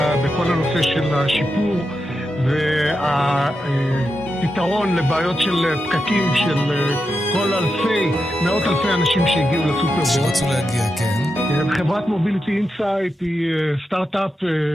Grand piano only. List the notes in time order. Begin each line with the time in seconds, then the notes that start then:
Already playing: E1 E2 C#4 G#4 B4
0.09 C#4 G#4 B4
0.27 E1 E2
0.45 C#4 G#4 B4
0.62 F#1 F#2
0.79 C#4 F#4 A#4
0.96 F#1 F#2
1.15 C#4 F#4 A#4
1.34 G#1 G#2
1.52 B3 D#4 B4
1.71 F#1 F#2
1.90 B3 D#4 B4
2.09 F#1 F#2
2.27 B3 D#4 B4
2.46 F#1 F#2
2.66 A#3 C#4 C#5
2.85 B1
3.02 B4
3.19 F#3
3.37 B4
3.56 C#5
3.74 B4
3.91 C#2
4.09 F#4
4.27 F#3
4.45 F#4
4.64 G#4
4.81 F#4
4.98 D#2
5.15 F#4
5.34 B3
5.52 F#4
5.70 G#4
5.88 F#4
6.05 B1
6.23 F#4
6.41 B3
6.58 F#4
6.74 G#4
6.91 F#4
7.08 G#2
7.26 G#4
7.43 B3
7.61 G#4
7.79 A#4
7.95 G#4
8.14 E2
8.30 G#4
8.48 B3
8.66 G#4
8.83 A#4
9.01 G#4
9.18 E2
9.35 G#4
9.53 C#4
9.71 G#4
9.89 F2
10.07 C#4 G#4
10.25 F#2
10.43 F#4
10.62 B3
10.80 F#4
10.99 F#2
11.18 E4 F#4
11.36 B1 B2 B3 D#4 F#4 D#5